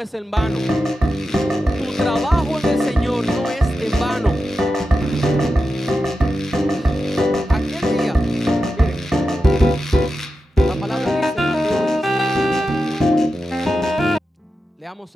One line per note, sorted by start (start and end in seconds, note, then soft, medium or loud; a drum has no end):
0.37 0.89 C2 loud
0.37 bombo low medium
0.37 bombo rim medium
0.37 low conga medium
0.37 long guiro medium
0.69 0.92 D#4 medium
0.69 0.92 G4 medium
0.69 0.92 C5 medium
0.69 bombo rim medium
0.69 high conga medium
0.69 short guiro medium
0.85 bombo rim medium
0.85 short guiro medium
1.01 1.36 G2 medium
1.01 bombo low medium
1.01 bombo rim medium
1.01 low conga medium
1.01 long guiro medium
1.33 1.68 G#1 loud
1.33 1.57 D#4 medium
1.33 1.57 G4 medium
1.33 1.57 C5 medium
1.33 bombo rim medium
1.33 high conga medium
1.33 low conga medium
1.33 short guiro medium
1.50 bombo rim medium
1.50 short guiro medium
1.66 2.18 G1 loud
1.66 bombo low medium
1.66 bombo rim medium
1.66 low conga medium
1.66 long guiro medium
1.98 2.22 D4 medium
1.98 2.22 G4 medium
1.98 2.22 B4 medium
1.98 bombo rim medium
1.98 high conga medium
1.98 short guiro medium
2.15 bombo rim medium
2.15 high conga medium
2.15 short guiro medium
2.31 2.57 D2 loud
2.31 bombo low medium
2.31 bombo rim medium
2.31 low conga medium
2.31 long guiro medium
2.63 2.98 D2 loud
2.63 2.86 D4 medium
2.63 2.86 G4 medium
2.63 2.87 B4 medium
2.63 bombo rim medium
2.63 high conga medium
2.63 low conga medium
2.63 short guiro medium
2.80 bombo rim medium
2.80 short guiro medium
2.96 3.48 A#1 loud
2.96 bombo low medium
2.96 bombo rim medium
2.96 long guiro medium
3.28 3.51 D4 medium
3.28 3.51 F4 medium
3.28 3.51 A#4 loud
3.28 bombo rim medium
3.28 high conga medium
3.28 short guiro medium
3.45 bombo rim medium
3.45 short guiro medium
3.61 3.95 F2 medium
3.61 bombo low medium
3.61 bombo rim medium
3.61 low conga medium
3.61 long guiro medium
3.93 4.27 A1 loud
3.93 4.16 D4 medium
3.93 4.16 F4 medium
3.93 4.16 A#4 medium
3.93 bombo low medium
3.93 bombo rim medium
3.93 high conga medium
3.93 short guiro medium
4.10 bombo rim medium
4.10 short guiro medium
4.26 4.56 G1 loud
4.26 bombo low medium
4.26 bombo rim medium
4.26 low conga medium
4.26 long guiro medium
4.58 4.81 D4 medium
4.58 4.81 G4 medium
4.58 4.81 B4 medium
4.58 bombo rim medium
4.58 high conga medium
4.58 short guiro medium
4.75 bombo rim medium
4.75 short guiro medium
4.80 high conga medium
4.91 5.25 D2 medium
4.91 bombo low medium
4.91 bombo rim medium
4.91 high conga medium
4.91 long guiro medium
5.02 low conga medium
5.13 low conga medium
5.23 5.57 B1 loud
5.23 5.46 D4 medium
5.23 5.46 G4 medium
5.23 5.46 B4 medium
5.23 bombo rim medium
5.23 low conga medium
5.23 short guiro medium
5.34 low conga medium
5.39 bombo rim medium
5.39 short guiro medium
5.45 low conga loud
5.56 6.08 C2 loud
5.56 bombo low medium
5.56 bombo rim medium
5.56 long guiro medium
5.88 6.11 D#4 medium
5.88 6.11 G4 medium
5.88 6.11 C5 medium
5.88 bombo rim medium
5.88 high conga medium
5.88 short guiro medium
6.04 bombo rim medium
6.04 high conga medium
6.04 short guiro medium
6.20 6.46 G2 medium
6.20 bombo low medium
6.20 bombo rim medium
6.20 low conga medium
6.20 long guiro medium
6.52 6.87 G2 medium
6.52 6.75 D#4 medium
6.52 6.75 G4 medium
6.52 6.76 C5 medium
6.52 bombo rim medium
6.52 high conga medium
6.52 low conga medium
6.52 short guiro medium
6.69 bombo rim medium
6.69 short guiro medium
6.85 7.37 G1 loud
6.85 bombo low medium
6.85 bombo rim medium
6.85 low conga medium
6.85 long guiro medium
7.17 7.40 D4 medium
7.17 7.40 G4 medium
7.17 7.41 B4 medium
7.17 bombo rim medium
7.17 high conga medium
7.17 short guiro medium
7.34 bombo rim medium
7.34 high conga medium
7.34 short guiro medium
7.50 7.76 D2 medium
7.50 bombo low medium
7.50 bombo rim medium
7.50 low conga medium
7.50 long guiro medium
7.82 8.16 D2 loud
7.82 8.05 D4 medium
7.82 8.05 G4 medium
7.82 8.06 B4 medium
7.82 bombo rim medium
7.82 high conga medium
7.82 short guiro medium
7.99 bombo rim medium
7.99 short guiro medium
8.15 8.67 A#1 loud
8.15 bombo low medium
8.15 bombo rim medium
8.15 low conga medium
8.15 long guiro medium
8.47 8.70 D4 medium
8.47 8.70 F4 medium
8.47 8.70 A#4 loud
8.47 bombo rim medium
8.47 high conga medium
8.47 short guiro medium
8.63 bombo rim medium
8.63 high conga medium
8.63 short guiro medium
8.79 9.05 F2 medium
8.79 bombo low medium
8.79 bombo rim medium
8.79 low conga medium
8.79 long guiro medium
9.12 9.44 F2 loud
9.12 9.34 D4 medium
9.12 9.35 F4 medium
9.12 9.35 A#4 medium
9.12 bombo rim medium
9.12 high conga medium
9.12 low conga medium
9.12 short guiro medium
9.28 bombo rim medium
9.28 short guiro medium
9.44 9.56 G1 medium
9.44 9.55 F4 medium
9.44 9.55 G4 medium
9.44 9.55 B4 medium
9.44 bombo low loud
9.44 low conga loud
9.44 long guiro medium
9.60 9.72 G1 medium
9.60 9.71 F4 loud
9.60 9.71 G4 medium
9.60 9.71 B4 medium
9.60 bombo low medium
9.60 low conga loud
9.60 long guiro loud
9.93 10.05 G1 medium
9.93 10.04 F4 medium
9.93 10.03 G4 medium
9.93 10.03 B4 medium
9.93 bombo low medium
9.93 low conga loud
9.93 long guiro loud
10.57 10.70 G1 loud
10.57 10.68 F4 medium
10.57 10.68 G4 medium
10.57 10.68 B4 medium
10.57 bombo low loud
10.57 low conga medium
10.57 long guiro medium
10.73 11.26 C2 medium
10.73 low conga medium
10.73 long guiro medium
10.90 11.08 C4 medium
11.05 11.29 C4 medium
11.05 11.29 D#4 medium
11.05 11.22 D#4 medium
11.05 11.29 G4 medium
11.05 high conga medium
11.05 short guiro medium
11.22 11.30 D#4 medium
11.22 short guiro medium
11.38 11.65 D#2 medium
11.38 11.56 F4 medium
11.38 low conga medium
11.38 long guiro medium
11.54 12.02 D#4 medium
11.70 11.97 D#2 medium
11.70 11.94 C4 medium
11.70 11.94 D#4 medium
11.70 11.94 G4 medium
11.70 high conga medium
11.70 short guiro medium
11.87 short guiro medium
12.03 12.56 C2 medium
12.03 12.18 G4 loud
12.03 long guiro medium
12.19 13.13 G4 loud
12.35 12.59 C4 medium
12.35 12.59 D#4 medium
12.35 12.59 G4 medium
12.35 high conga medium
12.35 short guiro medium
12.51 high conga medium
12.51 short guiro medium
12.68 12.94 D#2 medium
12.68 low conga medium
12.68 long guiro medium
13.00 13.27 D#2 medium
13.00 13.23 C4 medium
13.00 13.24 D#4 medium
13.00 13.24 F4 medium
13.00 high conga medium
13.00 low conga medium
13.00 short guiro medium
13.17 short guiro medium
13.33 13.85 F2 medium
13.33 long guiro medium
13.51 13.66 C4 medium
13.65 13.88 C4 medium
13.65 13.81 D#4 loud
13.65 13.89 F4 medium
13.65 13.89 G#4 medium
13.65 high conga medium
13.65 short guiro medium
13.82 14.00 D#4 medium
13.82 high conga medium
13.82 short guiro medium
13.97 14.18 G#2 medium
13.97 14.17 F4 loud
13.97 low conga medium
13.97 long guiro medium
14.15 14.18 D#4 medium